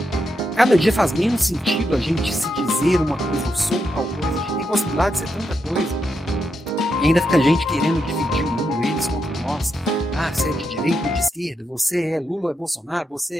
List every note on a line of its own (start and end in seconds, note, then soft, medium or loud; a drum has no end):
0.00 0.12 D4 medium
0.00 closed hi-hat medium
0.12 0.31 F1 loud
0.12 0.26 G#3 medium
0.12 0.26 C4 medium
0.12 0.26 D#4 medium
0.12 0.18 F4 medium
0.12 0.26 G4 medium
0.12 kick loud
0.12 closed hi-hat medium
0.12 low conga medium
0.26 1.50 D#4 medium
0.26 closed hi-hat medium
0.38 0.52 G#3 medium
0.38 0.52 C4 medium
0.38 0.52 D#4 medium
0.38 0.52 F4 loud
0.38 closed hi-hat medium
0.38 high conga medium
0.52 muted picked electric bass stroke soft
0.52 closed hi-hat soft
0.63 1.14 G#3 medium
0.63 1.14 C4 medium
0.63 1.15 D#4 medium
0.63 1.15 G4 medium
0.63 snare loud
0.63 tambourine medium
0.63 muted conga soft
0.76 0.86 A#1 medium
0.76 closed hi-hat medium
0.76 muted conga soft
0.76 high conga medium
0.89 kick medium
0.89 closed hi-hat medium
0.89 high conga medium
0.89 low conga medium
1.03 1.12 G#1 medium
1.03 closed hi-hat medium
1.14 1.34 F1 loud
1.14 closed hi-hat medium
1.14 muted conga soft
1.14 high conga medium
1.29 snare soft
1.29 closed hi-hat medium
1.40 kick loud
1.40 closed hi-hat medium
1.40 high conga medium
1.54 1.63 F1 medium
1.54 closed hi-hat soft
1.66 1.92 G#3 medium
1.66 1.92 C4 medium
1.66 1.92 D#4 loud
1.66 1.92 G4 loud
1.66 snare loud
1.66 tambourine loud
1.66 muted conga soft
1.79 kick medium
1.79 closed hi-hat soft
1.79 high conga medium
1.91 2.02 C2 medium
1.91 kick medium
1.91 open hi-hat medium
1.91 low conga medium
2.05 2.14 F#1 medium
2.05 closed hi-hat soft
2.17 2.36 F1 loud
2.17 2.37 G#3 medium
2.17 2.37 C4 medium
2.17 2.37 D#4 medium
2.17 2.37 F4 medium
2.17 kick loud
2.17 closed hi-hat medium
2.17 low conga medium
2.30 closed hi-hat medium
2.30 muted conga soft
2.42 2.68 G#4 medium
2.42 closed hi-hat medium
2.42 high conga medium
2.56 2.88 G#3 medium
2.56 2.88 C4 medium
2.56 2.88 D#4 medium
2.56 2.88 G4 medium
2.56 muted picked electric bass stroke soft
2.56 closed hi-hat soft
2.68 2.82 C5 loud
2.68 snare loud
2.68 tambourine loud
2.68 muted conga soft
2.81 2.91 C2 medium
2.81 2.94 A#4 medium
2.81 closed hi-hat medium
2.81 high conga medium
2.93 3.01 G#4 medium
2.93 kick loud
2.93 closed hi-hat medium
2.93 high conga soft
2.93 low conga medium
3.07 3.16 G#1 medium
3.07 closed hi-hat soft
3.19 3.39 C2 medium
3.19 3.45 G#3 medium
3.19 3.45 C4 medium
3.19 3.45 D#4 medium
3.19 4.18 F4 medium
3.19 3.45 G4 loud
3.19 closed hi-hat medium
3.19 muted conga soft
3.19 high conga medium
3.33 snare soft
3.33 closed hi-hat medium
3.45 kick medium
3.45 closed hi-hat medium
3.45 high conga medium
3.59 3.68 G#1 medium
3.59 closed hi-hat medium
3.71 3.85 G#3 medium
3.71 3.85 C4 medium
3.71 3.85 D#4 medium
3.71 3.85 G4 medium
3.71 muted picked electric bass stroke soft
3.71 snare loud
3.71 tambourine loud
3.71 muted conga soft
3.84 3.94 G#1 medium
3.84 kick medium
3.84 closed hi-hat soft
3.84 muted conga soft
3.84 high conga medium
3.95 4.10 G#3 medium
3.95 4.10 C4 medium
3.95 4.10 D#4 medium
3.95 4.10 G4 loud
3.95 open hi-hat medium
3.95 low conga medium
4.10 4.20 F#1 medium
4.10 closed hi-hat medium
4.22 4.41 F1 loud
4.22 4.36 G#3 medium
4.22 4.36 C4 medium
4.22 4.36 D#4 medium
4.22 4.28 G#4 loud
4.22 4.36 A#4 medium
4.22 kick loud
4.22 closed hi-hat medium
4.22 muted conga soft
4.22 low conga medium
4.36 5.60 G#4 medium
4.36 closed hi-hat medium
4.48 4.61 G#3 medium
4.48 4.62 C4 medium
4.48 4.62 D#4 medium
4.48 4.62 G4 medium
4.48 closed hi-hat medium
4.48 high conga medium
4.62 muted picked electric bass stroke soft
4.62 closed hi-hat soft
4.73 5.24 G#3 medium
4.73 5.24 C4 medium
4.73 5.24 D#4 medium
4.73 5.24 G4 medium
4.73 snare loud
4.73 tambourine loud
4.73 muted conga soft
4.86 4.96 A#1 medium
4.86 closed hi-hat medium
4.86 high conga loud
4.98 kick loud
4.98 closed hi-hat medium
4.98 high conga medium
4.98 low conga medium
5.13 5.22 G#1 medium
5.13 closed hi-hat medium
5.24 5.44 F1 loud
5.24 closed hi-hat medium
5.24 muted conga soft
5.24 high conga medium
5.40 snare soft
5.40 closed hi-hat medium
5.50 kick loud
5.50 closed hi-hat medium
5.50 high conga medium
5.64 5.73 F1 medium
5.64 closed hi-hat medium
5.75 6.01 G#3 medium
5.75 6.01 C4 medium
5.75 6.01 D#4 loud
5.75 6.01 G4 loud
5.75 snare loud
5.75 tambourine loud
5.75 muted conga soft
5.90 kick medium
5.90 closed hi-hat soft
5.90 high conga medium
6.02 6.12 C2 medium
6.02 kick medium
6.02 open hi-hat medium
6.02 low conga medium
6.15 6.24 F#1 medium
6.15 closed hi-hat medium
6.27 6.46 F1 loud
6.27 6.47 G#3 medium
6.27 6.47 C4 medium
6.27 6.47 D#4 medium
6.27 6.47 G4 medium
6.27 kick loud
6.27 closed hi-hat medium
6.27 low conga medium
6.41 closed hi-hat medium
6.41 muted conga soft
6.53 closed hi-hat medium
6.53 high conga medium
6.66 6.97 G#3 medium
6.66 6.97 C4 medium
6.66 6.98 D#4 medium
6.66 6.98 A#4 medium
6.66 muted picked electric bass stroke soft
6.66 closed hi-hat soft
6.77 6.91 A#4 medium
6.77 snare medium
6.77 tambourine medium
6.91 7.00 C2 medium
6.91 7.16 C5 medium
6.91 closed hi-hat medium
6.91 high conga medium
7.04 kick loud
7.04 closed hi-hat medium
7.04 high conga medium
7.04 low conga medium
7.16 7.27 G#1 medium
7.16 7.27 A#4 medium
7.16 closed hi-hat medium
7.27 7.48 C2 medium
7.27 7.55 G#3 medium
7.27 7.55 C4 medium
7.27 7.55 D#4 medium
7.27 7.55 G#4 medium
7.27 7.40 C5 loud
7.27 closed hi-hat medium
7.27 muted conga soft
7.27 high conga medium
7.40 7.65 A#4 medium
7.40 snare soft
7.40 closed hi-hat medium
7.40 muted conga soft
7.54 kick loud
7.54 closed hi-hat medium
7.54 high conga medium
7.66 7.78 G#1 medium
7.66 7.77 C5 loud
7.66 closed hi-hat medium
7.78 7.94 G#3 medium
7.78 7.94 C4 medium
7.78 7.94 D#4 medium
7.78 7.90 A#4 medium
7.78 7.94 A#4 medium
7.78 tambourine loud
7.82 muted picked electric bass stroke soft
7.82 snare loud
7.90 8.16 B4 loud
7.94 8.04 G#1 medium
7.94 kick loud
7.94 closed hi-hat soft
7.94 muted conga soft
7.94 high conga medium
8.07 8.20 G#3 medium
8.07 8.20 C4 medium
8.07 8.20 D#4 medium
8.07 8.20 G4 medium
8.07 open hi-hat medium
8.07 low conga medium
8.16 8.28 A#4 loud
8.20 8.30 F#1 medium
8.20 closed hi-hat medium
8.29 8.51 F1 loud
8.29 8.45 G#3 medium
8.29 8.45 C4 medium
8.29 8.46 D#4 medium
8.29 8.46 A#4 medium
8.29 8.42 C5 loud
8.29 kick loud
8.29 closed hi-hat medium
8.29 muted conga soft
8.29 low conga medium
8.43 8.71 A#4 medium
8.43 closed hi-hat medium
8.58 8.71 G#3 medium
8.58 8.72 C4 medium
8.58 8.72 D#4 medium
8.58 8.72 A#4 medium
8.58 closed hi-hat medium
8.58 high conga medium
8.69 9.44 G#4 medium
8.69 muted picked electric bass stroke soft
8.69 closed hi-hat soft
8.83 9.34 G#3 medium
8.83 9.34 C4 medium
8.83 9.34 D#4 medium
8.83 9.34 G4 loud
8.83 snare loud
8.83 tambourine loud
8.96 9.06 A#1 medium
8.96 closed hi-hat medium
8.96 muted conga soft
8.96 high conga loud
9.09 kick loud
9.09 closed hi-hat medium
9.09 high conga soft
9.09 low conga medium
9.22 9.32 G#1 medium
9.22 closed hi-hat medium
9.34 9.54 F1 loud
9.34 closed hi-hat medium
9.34 high conga medium
9.48 snare soft
9.48 closed hi-hat medium
9.60 kick medium
9.60 closed hi-hat medium
9.60 high conga medium
9.73 9.83 F1 medium
9.73 closed hi-hat medium
9.86 10.12 G#3 loud
9.86 10.12 C4 loud
9.86 10.12 D#4 medium
9.86 10.12 G#4 loud
9.86 snare loud
9.86 tambourine loud
9.99 kick loud
9.99 closed hi-hat medium
9.99 high conga medium
10.12 10.23 C2 medium
10.12 kick medium
10.12 open hi-hat medium
10.12 low conga medium
10.26 10.35 F#1 medium
10.26 closed hi-hat medium
10.38 10.57 F1 loud
10.38 10.57 G#3 medium
10.38 10.58 C4 medium
10.38 10.58 D#4 medium
10.38 10.58 G4 medium
10.38 10.52 C5 loud
10.38 kick loud
10.38 closed hi-hat medium
10.38 low conga medium
10.51 10.77 B4 medium
10.51 closed hi-hat medium
10.51 muted conga soft
10.63 closed hi-hat medium
10.63 high conga medium
10.78 11.08 G#3 medium
10.78 11.08 C4 medium
10.78 11.09 D#4 medium
10.78 11.09 F4 medium
10.78 10.89 A#4 medium
10.78 muted picked electric bass stroke soft
10.78 closed hi-hat soft
10.89 11.04 G#4 medium
10.89 snare loud
10.89 tambourine loud
10.89 muted conga soft
11.02 11.12 C2 medium
11.02 11.28 F5 medium
11.02 closed hi-hat medium
11.02 high conga loud
11.15 kick loud
11.15 closed hi-hat medium
11.15 high conga medium
11.15 low conga medium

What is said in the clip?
Cada dia faz menos sentido a gente se dizer uma coisa, eu sou tal coisa, a gente tem possibilidade de ser tanta coisa. E ainda fica a gente querendo dividir o mundo, eles contra nós. Ah, você é de direita ou de esquerda, você é Lula ou é Bolsonaro, você